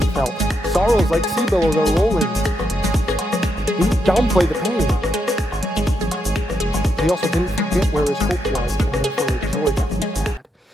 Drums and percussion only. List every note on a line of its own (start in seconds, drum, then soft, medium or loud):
0.01 kick loud
0.01 shaker medium
0.15 cowbell medium
0.15 shaker soft
0.26 closed hi-hat loud
0.40 closed hi-hat soft
0.40 shaker medium
0.50 finger snap loud
0.50 kick loud
0.50 shaker medium
0.64 cross-stick medium
0.64 shaker soft
0.75 closed hi-hat loud
0.75 cowbell medium
0.89 shaker medium
0.99 kick loud
0.99 shaker medium
1.13 cross-stick medium
1.13 shaker soft
1.24 closed hi-hat loud
1.37 cross-stick medium
1.37 cowbell medium
1.37 shaker medium
1.48 finger snap medium
1.48 kick loud
1.48 shaker medium
1.62 shaker soft
1.72 closed hi-hat loud
1.72 low conga medium
1.86 shaker medium
1.97 kick loud
1.97 cowbell medium
1.97 shaker medium
2.10 high tom medium
2.10 shaker soft
2.21 closed hi-hat loud
2.35 closed hi-hat soft
2.35 shaker medium
2.45 finger snap loud
2.45 kick loud
2.45 shaker medium
2.59 cross-stick medium
2.59 high tom medium
2.59 cowbell medium
2.59 shaker soft
2.70 closed hi-hat loud
2.84 low conga medium
2.84 shaker medium
2.94 kick loud
2.94 shaker medium
3.08 cross-stick medium
3.08 shaker soft
3.19 closed hi-hat medium
3.19 cowbell medium
3.33 cross-stick medium
3.33 high tom medium
3.33 shaker medium
3.43 finger snap medium
3.43 kick loud
3.43 shaker medium
3.57 shaker soft
3.67 closed hi-hat loud
3.67 low conga medium
3.81 high tom medium
3.81 cowbell medium
3.81 shaker medium
3.91 kick loud
3.91 shaker medium
4.05 shaker soft
4.16 closed hi-hat loud
4.30 closed hi-hat soft
4.30 shaker medium
4.41 finger snap medium
4.41 kick loud
4.41 cowbell medium
4.41 shaker medium
4.55 cross-stick medium
4.55 shaker soft
4.65 closed hi-hat loud
4.80 shaker medium
4.89 kick loud
4.89 cowbell medium
4.89 shaker medium
5.03 cross-stick medium
5.03 shaker soft
5.14 closed hi-hat medium
5.28 cross-stick medium
5.28 shaker medium
5.38 finger snap medium
5.38 kick loud
5.38 shaker medium
5.52 cowbell medium
5.52 shaker soft
5.63 closed hi-hat loud
5.63 low conga medium
5.76 shaker medium
5.87 kick loud
5.87 shaker medium
6.00 high tom medium
6.00 shaker soft
6.11 closed hi-hat medium
6.11 cowbell medium
6.25 closed hi-hat soft
6.25 shaker medium
6.36 finger snap medium
6.36 kick loud
6.36 shaker medium
6.50 cross-stick medium
6.50 high tom soft
6.50 shaker soft
6.60 closed hi-hat medium
6.74 cowbell medium
6.74 low conga medium
6.74 shaker medium
6.85 kick loud
6.85 shaker medium
6.98 cross-stick medium
6.98 shaker soft
7.09 closed hi-hat medium
7.23 cross-stick medium
7.23 high tom medium
7.23 shaker medium
7.33 finger snap medium
7.33 kick loud
7.33 cowbell medium
7.33 shaker medium
7.47 shaker soft
7.58 closed hi-hat medium
7.58 low conga medium
7.72 high tom medium
7.72 shaker medium
7.82 kick loud
7.82 shaker medium
7.96 cowbell medium
7.96 shaker soft
8.06 closed hi-hat medium
8.20 closed hi-hat soft
8.20 shaker medium
8.31 finger snap medium
8.31 kick loud
8.31 shaker medium
8.45 cross-stick medium
8.45 shaker soft
8.55 closed hi-hat medium
8.55 cowbell medium
8.69 shaker medium
8.80 kick loud
8.80 shaker medium
8.93 cross-stick medium
8.93 shaker soft
9.04 closed hi-hat medium
9.18 cross-stick medium
9.18 cowbell medium
9.18 shaker medium
9.28 finger snap medium
9.28 kick loud
9.28 shaker medium
9.43 shaker soft
9.53 closed hi-hat medium
9.53 low conga medium
9.66 shaker medium
9.77 kick loud
9.77 cowbell medium
9.77 shaker medium
9.91 high tom medium
9.91 shaker soft
10.02 closed hi-hat medium
10.16 closed hi-hat soft
10.16 shaker medium
10.26 finger snap medium
10.26 kick loud
10.26 shaker medium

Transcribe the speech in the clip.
felt. Sorrows like sea billows are rolling. He didn't downplay the pain. But he also didn't forget where his hope was and therefore the joy that he had